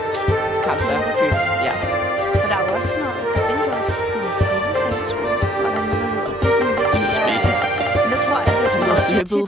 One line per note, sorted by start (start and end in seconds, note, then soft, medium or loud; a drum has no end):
0.00 0.13 G2 medium
0.00 0.13 D#3 medium
0.00 0.12 A#3 medium
0.00 0.11 D#4 medium
0.00 0.12 A4 medium
0.00 0.14 A4 medium
0.12 0.27 D#3 soft
0.12 0.28 A#3 soft
0.12 0.28 D#4 medium
0.12 0.30 G4 medium
0.28 0.61 G2 medium
0.28 0.62 D#3 medium
0.28 0.63 C4 medium
0.28 0.63 D#4 medium
0.28 0.65 A4 medium
0.28 0.47 A4 loud
0.28 bodhran medium
0.48 0.65 A4 medium
0.48 bodhran soft
0.63 0.79 G2 medium
0.63 0.78 D#3 medium
0.63 0.78 C4 medium
0.63 0.77 D#4 medium
0.63 0.81 A#4 medium
0.63 0.82 A#4 medium
0.63 bodhran medium
0.78 1.15 G2 medium
0.78 1.15 D#3 medium
0.78 1.14 C4 medium
0.78 1.13 D#4 medium
0.78 1.01 C5 medium
0.78 0.99 C5 medium
0.78 bodhran medium
0.90 bodhran soft
0.98 1.16 D#5 medium
0.98 1.15 D#5 loud
0.98 bodhran soft
1.15 1.29 D#3 soft
1.15 1.30 C4 soft
1.15 1.31 D#4 soft
1.15 1.31 C5 medium
1.15 1.32 C5 loud
1.30 1.64 A2 medium
1.30 1.66 D#3 medium
1.30 1.66 C4 medium
1.30 1.66 F4 medium
1.30 1.68 F5 medium
1.30 1.69 F5 loud
1.30 bodhran medium
1.51 bodhran soft
1.66 1.82 A2 medium
1.66 1.82 D#3 medium
1.66 1.81 C4 medium
1.66 1.81 F4 medium
1.66 1.84 D#5 medium
1.66 1.83 D#5 medium
1.66 bodhran medium
1.82 2.18 A2 medium
1.82 2.17 D#3 medium
1.82 2.16 C4 medium
1.82 2.15 F4 medium
1.82 2.20 D5 medium
1.82 bodhran medium
1.87 2.21 D5 medium
1.92 bodhran soft
2.02 bodhran soft
2.16 2.33 D#3 soft
2.16 2.34 C4 soft
2.16 2.33 F4 medium
2.16 2.35 G4 medium
2.33 2.68 A#2 medium
2.33 2.68 D3 medium
2.33 2.69 A#3 medium
2.33 2.69 F4 medium
2.33 2.65 D5 medium
2.33 2.68 D5 loud
2.33 bodhran medium
2.53 bodhran soft
2.65 2.71 D5 medium
2.65 bodhran medium
2.69 2.85 A#2 medium
2.69 2.85 D3 medium
2.69 2.84 A#3 medium
2.69 2.84 F4 medium
2.69 2.83 C5 medium
2.69 2.87 C5 medium
2.84 3.20 A#2 soft
2.84 3.20 D3 medium
2.84 3.19 A#3 medium
2.84 3.18 F4 medium
2.84 3.02 C5 medium
2.84 bodhran medium
2.89 3.20 C5 medium
2.95 bodhran soft
3.03 3.21 C5 medium
3.03 bodhran soft
3.19 3.36 D3 soft
3.19 3.36 A#3 soft
3.19 3.36 F4 soft
3.19 3.37 A#4 medium
3.24 3.39 A#4 medium
3.36 3.70 G2 medium
3.36 3.70 D#3 medium
3.36 3.71 C4 medium
3.36 3.72 D#4 medium
3.36 3.53 A4 medium
3.36 3.70 A4 loud
3.36 bodhran medium
3.53 3.72 A4 medium
3.53 bodhran soft
3.70 3.88 G2 soft
3.70 3.88 D#3 medium
3.70 3.87 C4 medium
3.70 3.87 D#4 medium
3.70 3.88 G4 medium
3.70 3.89 G4 medium
3.70 bodhran medium
3.86 4.23 G2 medium
3.86 4.23 D#3 medium
3.86 4.23 C4 medium
3.86 4.22 D#4 medium
3.86 4.24 A#4 medium
3.86 bodhran medium
3.99 bodhran soft
4.09 bodhran soft
4.22 4.40 D#3 soft
4.22 4.40 C4 soft
4.22 4.39 D#4 medium
4.22 4.39 G4 medium
4.22 4.38 G4 medium
4.38 4.73 A2 medium
4.38 4.74 D3 medium
4.38 4.74 A3 medium
4.38 4.75 F4 medium
4.38 4.90 D5 medium
4.38 4.72 D5 loud
4.38 bodhran medium
4.58 bodhran soft
4.74 4.90 A2 medium
4.74 4.90 D3 medium
4.74 4.89 A3 medium
4.74 4.90 F4 medium
4.74 4.89 C5 medium
4.74 bodhran medium
4.90 5.26 A2 medium
4.90 5.26 D3 medium
4.90 5.24 A3 medium
4.90 5.24 F4 medium
4.90 5.07 A4 medium
4.90 5.09 A4 medium
4.90 bodhran medium
5.00 bodhran soft
5.09 5.25 A#4 medium
5.09 5.24 A#4 medium
5.09 bodhran soft
5.24 5.40 D3 soft
5.24 5.41 A3 soft
5.24 5.41 F4 medium
5.24 5.42 D5 medium
5.24 5.42 D5 loud
5.40 5.74 G2 medium
5.40 5.75 D3 medium
5.40 5.75 A#3 medium
5.40 5.77 D4 medium
5.40 6.27 G4 medium
5.40 6.24 G4 medium
5.40 bodhran medium
5.61 bodhran soft
5.76 5.91 G2 medium
5.76 5.91 D3 medium
5.76 5.90 A#3 medium
5.76 5.90 D4 medium
5.76 bodhran medium
5.91 6.27 G2 medium
5.91 6.28 D3 medium
5.91 6.27 A#3 medium
5.91 6.26 D4 medium
5.91 bodhran medium
6.01 bodhran soft
6.11 bodhran soft
6.26 6.42 D3 soft
6.26 6.43 A#3 medium
6.26 6.43 D4 medium
6.42 6.62 G2 medium
6.42 6.60 D3 medium
6.42 6.59 A#3 medium
6.42 6.59 D4 medium
6.42 6.60 A#4 medium
6.42 6.63 A#4 medium
6.42 6.62 A#4 loud
6.42 bodhran medium
6.61 6.77 D3 medium
6.61 6.77 A#3 medium
6.61 6.77 D4 medium
6.61 6.76 C5 medium
6.61 6.78 C5 medium
6.61 6.79 C5 loud
6.61 bodhran medium
6.77 6.94 G2 medium
6.77 6.94 D3 medium
6.77 6.94 A#3 medium
6.77 6.93 D4 medium
6.77 6.92 D5 medium
6.77 6.95 D5 medium
6.77 6.95 D5 loud
6.77 bodhran medium
6.85 bodhran medium
6.92 7.12 G2 medium
6.92 7.13 D3 medium
6.92 7.13 A#3 medium
6.92 7.13 D4 medium
6.92 7.26 G5 medium
6.92 7.30 G5 medium
6.92 7.22 G5 loud
6.92 bodhran medium
7.12 7.29 G2 medium
7.12 7.30 D3 medium
7.12 7.30 A#3 medium
7.12 7.28 D4 medium
7.12 bodhran soft
7.21 7.29 D#5 loud
7.28 7.46 D3 soft
7.28 7.45 A#3 medium
7.28 7.45 D4 medium
7.28 7.44 F5 loud
7.28 7.45 F5 loud
7.44 7.64 A#2 medium
7.44 7.64 F3 medium
7.44 7.63 A#3 medium
7.44 7.62 D4 medium
7.44 7.64 F5 medium
7.44 7.63 F5 loud
7.44 7.65 F5 loud
7.44 bodhran medium
7.53 bodhran soft
7.62 7.80 F3 soft
7.62 7.80 A#3 medium
7.62 7.80 D4 medium
7.62 7.81 G5 medium
7.62 7.80 G5 loud
7.62 7.80 G5 medium
7.62 bodhran medium
7.78 7.96 A#2 medium
7.78 7.97 F3 medium
7.78 7.97 A#3 medium
7.78 7.98 F5 medium
7.78 7.96 F5 loud
7.78 7.95 F5 loud
7.78 bodhran medium
7.82 7.96 D4 medium
7.86 bodhran medium
7.95 8.14 A#2 medium
7.95 8.14 F3 medium
7.95 8.16 A#3 medium
7.95 8.15 D4 medium
7.95 8.32 D5 medium
7.95 8.35 D5 medium
7.95 8.33 D5 loud
7.95 bodhran loud
8.14 8.31 A#2 medium
8.14 8.31 F3 medium
8.14 8.31 A#3 medium
8.14 8.29 D4 medium
8.14 bodhran soft
8.30 8.45 F3 soft
8.30 8.46 A#3 medium
8.30 8.46 D4 medium
8.45 8.65 G2 medium
8.45 8.64 D#3 medium
8.45 8.64 C4 medium
8.45 8.63 D#4 medium
8.45 8.65 A#4 loud
8.45 8.67 A#4 medium
8.45 8.66 A#4 loud
8.45 bodhran medium
8.57 bodhran soft
8.64 8.80 D#3 soft
8.64 8.80 C4 medium
8.64 8.81 D#4 medium
8.64 8.80 C5 loud
8.64 8.83 C5 medium
8.64 8.81 C5 medium
8.64 bodhran medium
8.81 8.97 G2 medium
8.81 8.96 D#3 medium
8.81 8.96 C4 medium
8.81 8.95 D#4 medium
8.81 8.99 D5 medium
8.81 8.98 D5 loud
8.81 8.97 D5 medium
8.81 bodhran medium
8.91 bodhran medium
8.96 9.14 G2 medium
8.96 9.14 D#3 medium
8.96 9.15 C4 medium
8.96 9.15 D#4 medium
8.96 9.21 G5 medium
8.96 9.21 G5 loud
8.96 9.21 G5 medium
8.96 bodhran medium
9.15 9.21 G2 medium
9.15 9.21 D#3 medium
9.15 9.21 C4 medium
9.15 9.21 D#4 medium
9.15 bodhran soft